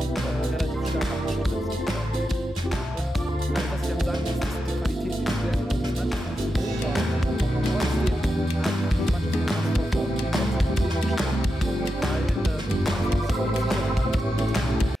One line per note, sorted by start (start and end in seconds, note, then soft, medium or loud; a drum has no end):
0.00 0.10 C2 medium
0.00 0.39 C3 medium
0.00 0.57 B3 medium
0.00 0.30 E4 medium
0.00 0.57 G4 medium
0.00 0.19 B4 loud
0.00 closed hi-hat medium
0.08 0.24 C4 medium
0.08 0.24 E4 medium
0.08 0.24 G4 medium
0.08 0.25 B4 medium
0.16 0.53 B1 medium
0.16 0.31 C5 medium
0.16 snare loud
0.16 clap medium
0.16 closed hi-hat medium
0.16 tambourine medium
0.31 0.59 E4 medium
0.31 0.61 A4 medium
0.42 0.51 C4 medium
0.42 0.51 E4 medium
0.42 0.52 G4 medium
0.42 0.52 B4 medium
0.42 closed hi-hat medium
0.42 tambourine soft
0.59 0.96 C2 loud
0.59 1.25 C3 medium
0.59 1.42 E3 soft
0.59 1.42 A#3 soft
0.59 0.79 C4 medium
0.59 1.42 D4 medium
0.59 0.80 E4 medium
0.59 0.73 E4 medium
0.59 0.80 G4 medium
0.59 0.73 G4 medium
0.59 0.74 A#4 medium
0.59 0.80 A#4 medium
0.59 kick loud
0.59 closed hi-hat medium
0.59 tambourine medium
0.74 1.42 E4 medium
0.74 1.03 G4 medium
0.74 1.04 C5 medium
0.85 snare soft
0.85 closed hi-hat medium
0.85 tambourine soft
0.94 1.09 C4 medium
0.94 1.09 E4 medium
0.94 1.10 G4 medium
0.94 1.10 A#4 medium
1.02 1.43 G4 medium
1.02 1.43 A#4 medium
1.02 1.47 D5 medium
1.02 kick medium
1.02 snare loud
1.02 clap medium
1.02 closed hi-hat medium
1.02 tambourine medium
1.27 1.45 G1 medium
1.27 1.37 C4 medium
1.27 1.37 E4 medium
1.27 1.37 G4 medium
1.27 1.38 A4 medium
1.27 closed hi-hat medium
1.27 tambourine medium
1.45 1.81 F1 medium
1.45 1.76 G3 medium
1.45 1.76 A3 soft
1.45 1.65 C4 medium
1.45 1.65 E4 medium
1.45 1.77 E4 medium
1.45 1.65 F4 medium
1.45 2.27 A4 medium
1.45 1.66 A4 medium
1.45 2.27 C5 medium
1.45 kick loud
1.45 closed hi-hat medium
1.45 tambourine medium
1.70 closed hi-hat medium
1.70 tambourine medium
1.78 1.94 C4 medium
1.78 1.95 E4 medium
1.78 1.95 F4 medium
1.78 1.95 C5 medium
1.87 2.24 A1 medium
1.87 snare loud
1.87 clap medium
1.87 closed hi-hat medium
1.87 tambourine medium
2.13 2.22 C4 medium
2.13 2.22 E4 medium
2.13 2.23 F4 medium
2.13 2.23 C5 medium
2.13 closed hi-hat medium
2.13 tambourine soft
2.29 2.52 G1 medium
2.29 2.49 C4 medium
2.29 2.50 E4 medium
2.29 2.50 F4 medium
2.29 2.50 C5 medium
2.29 kick medium
2.29 closed hi-hat medium
2.29 tambourine medium
2.55 2.70 F1 medium
2.55 snare soft
2.55 closed hi-hat medium
2.55 tambourine soft
2.64 2.79 C4 medium
2.64 2.80 E4 medium
2.64 2.80 F4 medium
2.64 2.80 G4 loud
2.72 2.95 B1 medium
2.72 2.98 E5 medium
2.72 2.97 A5 medium
2.72 kick medium
2.72 snare loud
2.72 clap medium
2.72 closed hi-hat medium
2.72 tambourine medium
2.97 3.13 C2 medium
2.97 3.40 C5 soft
2.97 3.39 F5 medium
2.97 closed hi-hat medium
2.97 tambourine soft
3.15 3.58 D2 loud
3.15 3.80 D3 medium
3.15 3.35 C4 medium
3.15 3.35 D4 medium
3.15 3.28 F4 medium
3.15 3.35 F4 medium
3.15 3.28 A4 medium
3.15 3.36 A4 medium
3.15 3.28 D5 loud
3.15 kick loud
3.15 closed hi-hat medium
3.15 tambourine medium
3.29 3.69 F4 medium
3.29 3.68 A4 medium
3.29 3.59 C5 medium
3.39 closed hi-hat medium
3.39 tambourine soft
3.49 3.64 C4 medium
3.49 3.65 D4 medium
3.49 3.65 F4 medium
3.49 3.65 A4 medium
3.56 3.94 C2 medium
3.56 3.62 B4 loud
3.56 snare loud
3.56 clap medium
3.56 closed hi-hat medium
3.56 tambourine medium
3.69 3.81 C4 medium
3.69 4.52 F4 medium
3.69 4.01 A4 medium
3.82 4.09 F3 soft
3.82 3.99 C4 soft
3.82 3.92 C4 medium
3.82 3.92 D4 medium
3.82 4.09 E4 medium
3.82 3.93 F4 medium
3.82 3.93 A4 medium
3.82 closed hi-hat medium
3.82 tambourine soft
3.99 4.22 D2 medium
3.99 4.20 C4 medium
3.99 4.12 C4 medium
3.99 4.20 D4 medium
3.99 4.21 F4 medium
3.99 4.06 G4 medium
3.99 4.21 C5 medium
3.99 kick loud
3.99 closed hi-hat medium
3.99 tambourine medium
4.12 4.82 A3 medium
4.12 4.53 C4 medium
4.12 4.44 E4 medium
4.12 snare soft
4.25 4.40 B1 medium
4.25 snare soft
4.25 closed hi-hat medium
4.25 tambourine soft
4.34 4.49 C4 medium
4.34 4.50 D4 medium
4.34 4.50 F4 medium
4.34 4.50 A4 medium
4.42 4.56 D4 medium
4.42 kick medium
4.42 snare loud
4.42 clap medium
4.42 closed hi-hat medium
4.42 tambourine medium
4.54 4.83 C4 medium
4.54 4.83 F4 medium
4.54 4.86 A4 medium
4.67 4.77 C4 medium
4.67 4.77 D4 medium
4.67 4.77 F4 medium
4.67 4.78 B4 medium
4.67 closed hi-hat medium
4.67 tambourine medium
4.84 5.22 G1 medium
4.84 5.49 G2 medium
4.84 6.51 A3 medium
4.84 5.04 B3 medium
4.84 5.27 B3 medium
4.84 5.05 D4 medium
4.84 5.29 E4 medium
4.84 5.28 F4 medium
4.84 5.05 F4 medium
4.84 5.05 G4 medium
4.84 kick loud
4.84 closed hi-hat medium
4.84 tambourine medium
5.10 closed hi-hat medium
5.10 tambourine soft
5.18 5.34 B3 medium
5.18 5.34 D4 medium
5.18 5.35 F4 medium
5.18 5.35 A4 medium
5.27 5.64 A1 medium
5.27 6.12 B3 medium
5.27 6.34 D4 medium
5.27 6.35 F4 medium
5.27 snare loud
5.27 clap medium
5.27 closed hi-hat medium
5.27 tambourine medium
5.53 5.62 B3 medium
5.53 5.62 D4 medium
5.53 5.63 F4 medium
5.53 5.63 A4 medium
5.53 kick medium
5.53 closed hi-hat medium
5.53 tambourine soft
5.69 6.07 B1 medium
5.69 5.89 B3 medium
5.69 5.90 D4 medium
5.69 5.90 F4 medium
5.69 5.91 G4 medium
5.69 kick loud
5.69 closed hi-hat medium
5.69 tambourine medium
5.83 snare soft
5.95 closed hi-hat medium
5.95 tambourine soft
6.03 6.19 B3 medium
6.03 6.19 D4 medium
6.03 6.20 F4 medium
6.03 6.20 A4 medium
6.12 6.52 B3 medium
6.12 6.52 E4 medium
6.12 kick medium
6.12 snare loud
6.12 clap medium
6.12 closed hi-hat medium
6.12 tambourine medium
6.37 6.52 G1 medium
6.37 6.46 B3 medium
6.37 6.47 D4 medium
6.37 6.47 F4 medium
6.37 6.47 G4 medium
6.37 closed hi-hat medium
6.37 tambourine medium
6.54 6.91 A1 medium
6.54 7.19 A2 medium
6.54 7.36 C3 medium
6.54 7.37 G3 medium
6.54 6.80 A3 medium
6.54 7.37 B3 medium
6.54 6.80 C4 medium
6.54 7.37 C4 medium
6.54 6.81 E4 medium
6.54 7.37 E4 medium
6.54 6.81 G4 medium
6.54 7.43 G4 loud
6.54 6.81 A4 medium
6.54 kick loud
6.54 crash loud
6.54 tambourine medium
6.79 ride bell medium
6.79 tambourine medium
6.96 7.33 E2 loud
6.96 7.16 A3 medium
6.96 7.16 C4 medium
6.96 7.16 E4 medium
6.96 7.17 G4 medium
6.96 7.17 A4 medium
6.96 snare loud
6.96 clap medium
6.96 ride bell medium
6.96 tambourine medium
7.22 kick medium
7.22 ride bell medium
7.22 tambourine soft
7.30 7.39 A3 medium
7.30 7.39 C4 medium
7.30 7.40 E4 medium
7.30 7.40 G4 medium
7.30 7.40 A4 medium
7.38 7.76 B1 loud
7.38 8.03 B2 medium
7.38 8.04 D#3 soft
7.38 8.05 A3 soft
7.38 8.05 C#4 medium
7.38 7.95 D#4 medium
7.38 8.21 F#4 medium
7.38 7.80 B4 medium
7.38 kick loud
7.38 ride bell medium
7.38 tambourine medium
7.64 7.77 A3 medium
7.64 7.78 B3 medium
7.64 7.78 D#4 medium
7.64 7.78 F#4 medium
7.64 7.78 A4 medium
7.64 snare soft
7.64 ride bell medium
7.64 tambourine medium
7.81 8.03 C#2 loud
7.81 7.95 A4 loud
7.81 snare loud
7.81 clap medium
7.81 ride bell medium
7.81 tambourine loud
7.93 8.11 A3 medium
7.93 8.11 B3 medium
7.93 8.11 D#4 medium
7.93 8.23 D#4 medium
7.93 8.11 F#4 medium
7.93 8.23 G#4 medium
7.93 8.11 A4 medium
8.06 8.21 D#2 medium
8.06 kick medium
8.06 ride bell medium
8.06 tambourine medium
8.22 8.60 E2 medium
8.22 8.54 D3 medium
8.22 8.87 E3 medium
8.22 8.49 G3 medium
8.22 8.54 G3 medium
8.22 8.49 B3 medium
8.22 9.04 B3 medium
8.22 8.49 D4 medium
8.22 9.04 D4 medium
8.22 8.50 E4 medium
8.22 8.63 G4 medium
8.22 8.50 G4 medium
8.22 kick loud
8.22 ride bell medium
8.22 tambourine medium
8.47 ride bell medium
8.47 tambourine medium
8.65 8.87 G2 loud
8.65 8.85 G3 medium
8.65 8.85 B3 medium
8.65 8.85 D4 medium
8.65 8.86 E4 medium
8.65 8.86 G4 medium
8.65 snare loud
8.65 clap medium
8.65 ride bell medium
8.65 tambourine loud
8.90 9.06 F2 medium
8.90 kick loud
8.90 ride bell medium
8.90 tambourine medium
8.98 9.08 G3 medium
8.98 9.08 B3 medium
8.98 9.08 D4 medium
8.98 9.08 E4 medium
8.98 9.09 G4 loud
9.07 9.44 E2 loud
9.07 9.72 D3 medium
9.07 9.72 E3 medium
9.07 9.51 G#3 soft
9.07 9.52 B3 medium
9.07 kick loud
9.07 ride bell medium
9.07 tambourine medium
9.32 9.46 G#3 medium
9.32 9.46 B3 medium
9.32 9.47 D4 medium
9.32 9.47 E4 medium
9.32 9.47 G#4 loud
9.32 ride bell medium
9.32 tambourine medium
9.46 9.51 D#4 medium
9.46 clap medium
9.46 tambourine medium
9.50 9.86 G#2 medium
9.50 9.91 G#3 medium
9.50 9.91 B3 medium
9.50 9.93 E4 medium
9.50 snare loud
9.50 ride bell medium
9.63 9.80 G#3 medium
9.63 9.80 B3 medium
9.63 9.81 D4 medium
9.63 9.81 E4 medium
9.63 9.81 B4 medium
9.75 kick medium
9.75 ride bell medium
9.75 tambourine medium
9.92 10.35 A1 loud
9.92 10.56 A2 medium
9.92 10.23 C3 medium
9.92 10.18 G3 medium
9.92 10.23 G3 medium
9.92 10.18 A3 medium
9.92 10.23 B3 medium
9.92 10.19 C4 medium
9.92 10.74 C4 medium
9.92 10.19 E4 medium
9.92 10.74 E4 medium
9.92 10.73 G4 loud
9.92 10.19 G4 medium
9.92 kick loud
9.92 ride bell medium
9.92 tambourine medium
10.16 ride bell medium
10.16 tambourine medium
10.34 10.56 C2 medium
10.34 10.54 G3 medium
10.34 10.54 A3 medium
10.34 10.55 C4 medium
10.34 10.55 E4 medium
10.34 10.55 A4 medium
10.34 snare loud
10.34 clap medium
10.34 ride bell medium
10.34 tambourine medium
10.60 10.74 D2 medium
10.60 kick medium
10.60 ride bell medium
10.60 tambourine medium
10.69 10.84 G3 medium
10.69 10.84 A3 medium
10.69 10.84 C4 medium
10.69 10.84 E4 medium
10.69 10.85 G4 medium
10.76 11.13 E2 loud
10.76 11.31 E4 medium
10.76 11.31 G4 medium
10.76 11.17 B4 medium
10.76 kick loud
10.76 ride bell medium
10.76 tambourine medium
10.89 snare soft
11.01 11.15 G3 medium
11.01 11.15 A3 medium
11.01 11.15 C4 medium
11.01 11.16 E4 medium
11.01 11.16 G4 medium
11.01 ride bell medium
11.01 tambourine medium
11.19 11.41 C2 medium
11.19 11.31 A4 medium
11.19 snare loud
11.19 clap medium
11.19 ride bell medium
11.19 tambourine loud
11.31 11.49 G3 medium
11.31 11.49 A3 medium
11.31 11.59 C4 medium
11.31 11.49 C4 medium
11.31 11.59 E4 medium
11.31 11.49 E4 medium
11.31 11.61 G4 medium
11.31 11.49 G4 medium
11.44 11.59 D2 loud
11.44 kick medium
11.44 ride bell medium
11.44 tambourine medium
11.60 11.97 G1 medium
11.60 12.25 G2 medium
11.60 11.91 F3 medium
11.60 11.87 G3 medium
11.60 11.92 A3 medium
11.60 11.87 C4 medium
11.60 12.42 C4 medium
11.60 12.41 D4 medium
11.60 11.87 D4 medium
11.60 11.87 F4 medium
11.60 12.01 G4 medium
11.60 11.88 G4 medium
11.60 kick loud
11.60 ride bell medium
11.60 tambourine medium
11.85 ride bell medium
11.85 tambourine medium
12.03 12.24 C2 medium
12.03 12.22 G3 medium
12.03 12.23 C4 medium
12.03 12.23 D4 medium
12.03 12.23 F4 medium
12.03 12.23 G4 medium
12.03 snare loud
12.03 clap medium
12.03 ride bell medium
12.03 tambourine medium
12.28 12.43 A1 medium
12.28 kick medium
12.28 ride bell medium
12.28 tambourine medium
12.36 12.45 G3 medium
12.36 12.45 C4 medium
12.36 12.45 D4 medium
12.36 12.45 F4 medium
12.36 12.46 G4 loud
12.44 12.67 G1 loud
12.44 13.09 G2 medium
12.44 12.75 F3 medium
12.44 12.75 A3 soft
12.44 12.76 B3 medium
12.44 kick loud
12.44 ride bell medium
12.44 tambourine medium
12.58 snare soft
12.69 12.85 F1 medium
12.69 12.83 G3 medium
12.69 12.83 B3 medium
12.69 12.83 D4 medium
12.69 12.83 F4 medium
12.69 12.84 G4 loud
12.69 ride bell medium
12.69 tambourine medium
12.85 13.09 F1 medium
12.85 13.26 F4 medium
12.85 13.26 B4 medium
12.85 13.30 D5 loud
12.85 snare loud
12.85 clap medium
12.85 ride bell medium
12.85 tambourine medium
12.99 13.17 G3 medium
12.99 13.17 B3 medium
12.99 13.17 D4 medium
12.99 13.17 F4 medium
12.99 13.18 A4 medium
13.12 13.27 G1 medium
13.12 kick loud
13.12 ride bell medium
13.12 tambourine medium
13.29 13.65 A1 loud
13.29 13.93 A2 medium
13.29 13.93 G3 medium
13.29 13.55 A3 medium
13.29 13.55 C4 medium
13.29 13.94 C4 medium
13.29 13.55 E4 medium
13.29 14.10 G4 medium
13.29 13.55 G4 medium
13.29 13.56 A4 medium
13.29 13.93 B4 soft
13.29 14.10 C5 medium
13.29 14.16 E5 loud
13.29 kick loud
13.29 ride bell medium
13.29 tambourine medium
13.54 ride bell medium
13.54 tambourine medium
13.71 13.93 G1 loud
13.71 13.90 A3 medium
13.71 13.91 C4 medium
13.71 13.91 E4 medium
13.71 13.91 G4 medium
13.71 13.91 A4 medium
13.71 snare loud
13.71 clap medium
13.71 ride bell medium
13.71 tambourine medium
13.97 14.11 B1 medium
13.97 kick medium
13.97 ride bell medium
13.97 tambourine medium
14.05 14.13 A3 medium
14.05 14.14 C4 medium
14.05 14.14 E4 medium
14.05 14.14 G4 medium
14.05 14.14 C5 medium
14.13 14.50 A1 loud
14.13 14.77 A2 medium
14.13 14.44 G3 soft
14.13 14.44 B3 soft
14.13 14.45 C#4 medium
14.13 14.56 E4 medium
14.13 14.95 G4 medium
14.13 14.57 C#5 medium
14.13 kick loud
14.13 ride bell medium
14.13 tambourine medium
14.37 14.51 A3 medium
14.37 14.51 C#4 medium
14.37 14.52 E4 medium
14.37 14.52 G4 medium
14.37 14.52 A4 medium
14.37 ride bell medium
14.37 tambourine medium
14.54 14.77 B1 medium
14.54 14.95 C#4 medium
14.54 14.95 E4 medium
14.54 14.95 A4 medium
14.54 snare loud
14.54 clap medium
14.54 ride bell medium
14.54 tambourine medium
14.67 14.85 A3 medium
14.67 14.85 C#4 medium
14.67 14.86 E4 medium
14.67 14.86 G4 medium
14.67 14.86 A4 medium
14.80 14.95 C#2 medium
14.80 kick loud
14.80 ride bell medium
14.80 tambourine medium